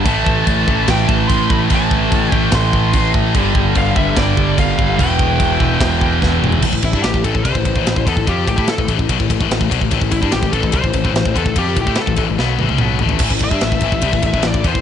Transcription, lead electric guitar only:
0, 0, Header, 1, 2, 480
1, 0, Start_track
1, 0, Key_signature, 0, "minor"
1, 0, Tempo, 411241
1, 67, Time_signature, 4, 2, 24, 8
1, 17289, End_track
2, 0, Start_track
2, 0, Title_t, "Lead electric guitar"
2, 0, Program_c, 0, 29
2, 0, Note_on_c, 0, 81, 95
2, 1049, Note_off_c, 0, 81, 0
2, 1054, Note_on_c, 0, 79, 92
2, 1261, Note_off_c, 0, 79, 0
2, 1266, Note_on_c, 0, 81, 103
2, 1489, Note_on_c, 0, 84, 114
2, 1514, Note_off_c, 0, 81, 0
2, 1746, Note_off_c, 0, 84, 0
2, 1762, Note_on_c, 0, 83, 100
2, 1825, Note_off_c, 0, 83, 0
2, 2042, Note_on_c, 0, 81, 120
2, 2742, Note_off_c, 0, 81, 0
2, 2742, Note_on_c, 0, 79, 120
2, 2973, Note_on_c, 0, 84, 93
2, 3003, Note_off_c, 0, 79, 0
2, 3633, Note_off_c, 0, 84, 0
2, 4410, Note_on_c, 0, 77, 97
2, 4625, Note_off_c, 0, 77, 0
2, 4630, Note_on_c, 0, 76, 86
2, 4863, Note_off_c, 0, 76, 0
2, 4868, Note_on_c, 0, 74, 88
2, 5360, Note_off_c, 0, 74, 0
2, 5367, Note_on_c, 0, 77, 92
2, 5827, Note_on_c, 0, 79, 97
2, 5849, Note_off_c, 0, 77, 0
2, 7216, Note_off_c, 0, 79, 0
2, 7993, Note_on_c, 0, 64, 93
2, 8202, Note_off_c, 0, 64, 0
2, 8207, Note_on_c, 0, 67, 90
2, 8446, Note_off_c, 0, 67, 0
2, 8454, Note_on_c, 0, 69, 81
2, 8677, Note_off_c, 0, 69, 0
2, 8681, Note_on_c, 0, 72, 82
2, 9388, Note_off_c, 0, 72, 0
2, 9436, Note_on_c, 0, 69, 70
2, 9661, Note_off_c, 0, 69, 0
2, 9670, Note_on_c, 0, 67, 86
2, 9891, Note_off_c, 0, 67, 0
2, 9905, Note_on_c, 0, 67, 75
2, 10135, Note_off_c, 0, 67, 0
2, 10149, Note_on_c, 0, 69, 89
2, 10377, Note_off_c, 0, 69, 0
2, 11807, Note_on_c, 0, 64, 92
2, 12045, Note_off_c, 0, 64, 0
2, 12050, Note_on_c, 0, 67, 80
2, 12285, Note_on_c, 0, 69, 91
2, 12288, Note_off_c, 0, 67, 0
2, 12525, Note_off_c, 0, 69, 0
2, 12542, Note_on_c, 0, 72, 97
2, 13240, Note_off_c, 0, 72, 0
2, 13281, Note_on_c, 0, 69, 93
2, 13504, Note_off_c, 0, 69, 0
2, 13521, Note_on_c, 0, 67, 85
2, 13744, Note_off_c, 0, 67, 0
2, 13789, Note_on_c, 0, 67, 92
2, 13999, Note_off_c, 0, 67, 0
2, 14014, Note_on_c, 0, 69, 100
2, 14231, Note_off_c, 0, 69, 0
2, 15686, Note_on_c, 0, 76, 101
2, 16607, Note_off_c, 0, 76, 0
2, 16652, Note_on_c, 0, 76, 98
2, 16872, Note_off_c, 0, 76, 0
2, 16890, Note_on_c, 0, 74, 101
2, 17111, Note_off_c, 0, 74, 0
2, 17118, Note_on_c, 0, 72, 72
2, 17289, Note_off_c, 0, 72, 0
2, 17289, End_track
0, 0, End_of_file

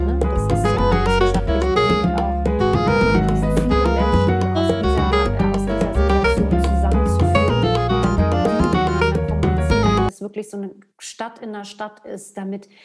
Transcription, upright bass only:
0, 0, Header, 1, 2, 480
1, 0, Start_track
1, 0, Tempo, 278940
1, 1824, Time_signature, 4, 2, 24, 8
1, 17359, End_track
2, 0, Start_track
2, 0, Title_t, "Upright bass"
2, 0, Program_c, 0, 32
2, 0, Note_on_c, 0, 37, 92
2, 521, Note_off_c, 0, 37, 0
2, 610, Note_on_c, 0, 32, 88
2, 1286, Note_off_c, 0, 32, 0
2, 1331, Note_on_c, 0, 30, 81
2, 2445, Note_off_c, 0, 30, 0
2, 2531, Note_on_c, 0, 37, 86
2, 2985, Note_off_c, 0, 37, 0
2, 3010, Note_on_c, 0, 35, 67
2, 3235, Note_off_c, 0, 35, 0
2, 3245, Note_on_c, 0, 37, 93
2, 4365, Note_off_c, 0, 37, 0
2, 4454, Note_on_c, 0, 32, 86
2, 5131, Note_off_c, 0, 32, 0
2, 5182, Note_on_c, 0, 32, 97
2, 6295, Note_off_c, 0, 32, 0
2, 6379, Note_on_c, 0, 37, 80
2, 7055, Note_off_c, 0, 37, 0
2, 7103, Note_on_c, 0, 42, 80
2, 8216, Note_off_c, 0, 42, 0
2, 8311, Note_on_c, 0, 37, 92
2, 8982, Note_off_c, 0, 37, 0
2, 9022, Note_on_c, 0, 31, 82
2, 10136, Note_off_c, 0, 31, 0
2, 10227, Note_on_c, 0, 37, 92
2, 10677, Note_off_c, 0, 37, 0
2, 10708, Note_on_c, 0, 36, 67
2, 10934, Note_off_c, 0, 36, 0
2, 10953, Note_on_c, 0, 37, 99
2, 12060, Note_off_c, 0, 37, 0
2, 12144, Note_on_c, 0, 41, 90
2, 12817, Note_off_c, 0, 41, 0
2, 12869, Note_on_c, 0, 34, 98
2, 13976, Note_off_c, 0, 34, 0
2, 14053, Note_on_c, 0, 41, 87
2, 14506, Note_off_c, 0, 41, 0
2, 14545, Note_on_c, 0, 41, 66
2, 14770, Note_off_c, 0, 41, 0
2, 14780, Note_on_c, 0, 39, 92
2, 15889, Note_off_c, 0, 39, 0
2, 15972, Note_on_c, 0, 39, 89
2, 16647, Note_off_c, 0, 39, 0
2, 16683, Note_on_c, 0, 32, 89
2, 17359, Note_off_c, 0, 32, 0
2, 17359, End_track
0, 0, End_of_file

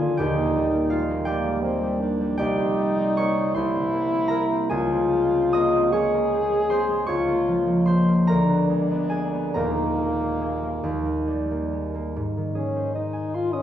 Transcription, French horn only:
0, 0, Header, 1, 2, 480
1, 0, Start_track
1, 0, Key_signature, -4, "major"
1, 0, Tempo, 715137
1, 131, Time_signature, 6, 3, 24, 8
1, 1091, Tempo, 755668
1, 1571, Tempo, 774194
1, 3011, Tempo, 823045
1, 3491, Tempo, 779221
1, 4931, Tempo, 843882
1, 5891, Tempo, 869565
1, 7331, Tempo, 780234
1, 8229, End_track
2, 0, Start_track
2, 0, Title_t, "French horn"
2, 0, Program_c, 0, 60
2, 0, Note_on_c, 0, 65, 76
2, 132, Note_on_c, 0, 63, 93
2, 142, Note_off_c, 0, 65, 0
2, 675, Note_off_c, 0, 63, 0
2, 850, Note_on_c, 0, 58, 72
2, 1092, Note_on_c, 0, 60, 82
2, 1101, Note_off_c, 0, 58, 0
2, 1329, Note_on_c, 0, 62, 77
2, 1339, Note_off_c, 0, 60, 0
2, 1583, Note_on_c, 0, 63, 95
2, 1592, Note_off_c, 0, 62, 0
2, 2296, Note_on_c, 0, 64, 96
2, 2305, Note_off_c, 0, 63, 0
2, 3010, Note_off_c, 0, 64, 0
2, 3016, Note_on_c, 0, 65, 94
2, 3732, Note_on_c, 0, 68, 99
2, 3741, Note_off_c, 0, 65, 0
2, 4442, Note_off_c, 0, 68, 0
2, 4445, Note_on_c, 0, 65, 91
2, 4982, Note_off_c, 0, 65, 0
2, 5166, Note_on_c, 0, 62, 84
2, 5894, Note_on_c, 0, 58, 81
2, 5902, Note_off_c, 0, 62, 0
2, 6974, Note_off_c, 0, 58, 0
2, 7574, Note_on_c, 0, 61, 74
2, 7810, Note_on_c, 0, 63, 75
2, 7819, Note_off_c, 0, 61, 0
2, 8061, Note_on_c, 0, 65, 96
2, 8070, Note_off_c, 0, 63, 0
2, 8179, Note_on_c, 0, 61, 81
2, 8188, Note_off_c, 0, 65, 0
2, 8229, Note_off_c, 0, 61, 0
2, 8229, End_track
0, 0, End_of_file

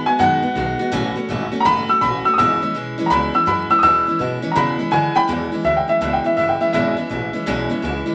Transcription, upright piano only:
0, 0, Header, 1, 2, 480
1, 0, Start_track
1, 0, Key_signature, 4, "major"
1, 0, Tempo, 363416
1, 1227, Time_signature, 4, 2, 24, 8
1, 10754, End_track
2, 0, Start_track
2, 0, Title_t, "Upright piano"
2, 0, Program_c, 0, 0
2, 81, Note_on_c, 0, 80, 99
2, 253, Note_off_c, 0, 80, 0
2, 257, Note_on_c, 0, 78, 102
2, 1194, Note_off_c, 0, 78, 0
2, 2118, Note_on_c, 0, 82, 86
2, 2162, Note_off_c, 0, 82, 0
2, 2184, Note_on_c, 0, 83, 122
2, 2488, Note_off_c, 0, 83, 0
2, 2501, Note_on_c, 0, 88, 89
2, 2660, Note_on_c, 0, 83, 103
2, 2664, Note_off_c, 0, 88, 0
2, 2965, Note_off_c, 0, 83, 0
2, 2975, Note_on_c, 0, 88, 90
2, 3087, Note_on_c, 0, 87, 69
2, 3126, Note_off_c, 0, 88, 0
2, 3129, Note_off_c, 0, 87, 0
2, 3146, Note_on_c, 0, 88, 105
2, 3612, Note_off_c, 0, 88, 0
2, 4043, Note_on_c, 0, 82, 76
2, 4086, Note_off_c, 0, 82, 0
2, 4098, Note_on_c, 0, 83, 112
2, 4404, Note_off_c, 0, 83, 0
2, 4422, Note_on_c, 0, 88, 98
2, 4583, Note_off_c, 0, 88, 0
2, 4585, Note_on_c, 0, 83, 99
2, 4887, Note_off_c, 0, 83, 0
2, 4894, Note_on_c, 0, 88, 92
2, 5004, Note_on_c, 0, 87, 73
2, 5041, Note_off_c, 0, 88, 0
2, 5046, Note_off_c, 0, 87, 0
2, 5061, Note_on_c, 0, 88, 111
2, 5528, Note_off_c, 0, 88, 0
2, 5963, Note_on_c, 0, 82, 69
2, 6005, Note_off_c, 0, 82, 0
2, 6025, Note_on_c, 0, 83, 98
2, 6490, Note_off_c, 0, 83, 0
2, 6494, Note_on_c, 0, 80, 96
2, 6801, Note_off_c, 0, 80, 0
2, 6811, Note_on_c, 0, 79, 101
2, 6820, Note_on_c, 0, 83, 113
2, 6969, Note_off_c, 0, 79, 0
2, 6981, Note_off_c, 0, 83, 0
2, 7458, Note_on_c, 0, 76, 89
2, 7616, Note_off_c, 0, 76, 0
2, 7617, Note_on_c, 0, 79, 86
2, 7775, Note_off_c, 0, 79, 0
2, 7780, Note_on_c, 0, 76, 91
2, 7922, Note_off_c, 0, 76, 0
2, 7942, Note_on_c, 0, 76, 72
2, 8098, Note_off_c, 0, 76, 0
2, 8099, Note_on_c, 0, 79, 88
2, 8257, Note_off_c, 0, 79, 0
2, 8267, Note_on_c, 0, 76, 83
2, 8390, Note_off_c, 0, 76, 0
2, 8410, Note_on_c, 0, 76, 91
2, 8570, Note_on_c, 0, 79, 81
2, 8572, Note_off_c, 0, 76, 0
2, 8730, Note_on_c, 0, 76, 85
2, 8732, Note_off_c, 0, 79, 0
2, 8866, Note_off_c, 0, 76, 0
2, 8886, Note_on_c, 0, 76, 91
2, 10294, Note_off_c, 0, 76, 0
2, 10754, End_track
0, 0, End_of_file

